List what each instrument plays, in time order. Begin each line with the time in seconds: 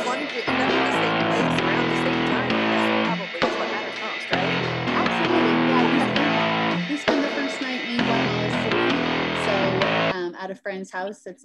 0.29 crash
0.48 picked electric bass F1, distorted electric guitar F2 C3
0.66 picked electric bass C2, distorted electric guitar C3 G3, snare
0.94 picked electric bass A1, distorted electric guitar A2 E3 A3
1.20 mid tom
1.40 picked electric bass E1, distorted electric guitar E2 B2, floor tom
1.58 picked electric bass E1, distorted electric guitar E2 B2 E3, kick, crash
2.13 crash
2.30 picked electric bass E1, distorted electric guitar E2 B2
2.50 picked electric bass A1, distorted electric guitar A2 E3 A3, kick, crash
3.05 crash
3.42 kick, snare, crash
3.96 crash
4.33 picked electric bass F1, distorted electric guitar F2 C3, kick, crash
4.59 picked electric bass E1, distorted electric guitar E2 B2, snare
4.87 picked electric bass E1, distorted electric guitar E2 B2, crash
5.06 picked electric bass A#1, distorted electric guitar A#2 F3, kick
5.24 picked electric bass E1, distorted electric guitar E2 B2 E3, kick, crash
5.79 crash
5.96 picked electric bass E1, distorted electric guitar E2 B2
6.15 picked electric bass A1, distorted electric guitar A2 E3 A3, kick, crash
6.71 crash
7.08 kick, snare, crash
7.62 crash
7.99 picked electric bass F1, distorted electric guitar F2 C3, kick, crash
8.26 picked electric bass E1, distorted electric guitar E2 B2
8.52 picked electric bass E1, distorted electric guitar E2 B2, crash
8.71 picked electric bass A#1, distorted electric guitar A#2 F3, kick
8.90 picked electric bass E1, distorted electric guitar E2 B2 E3, kick, crash
9.44 crash
9.62 picked electric bass E1, distorted electric guitar E2 B2
9.81 picked electric bass A1, distorted electric guitar A2 E3 A3, kick, crash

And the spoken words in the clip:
As long as you end up at the same place around the same time, I guess that probably is what matters most, right? Absolutely. Yeah. We spend. we spend the first night in Guatemala City so um, at a friend's house, it's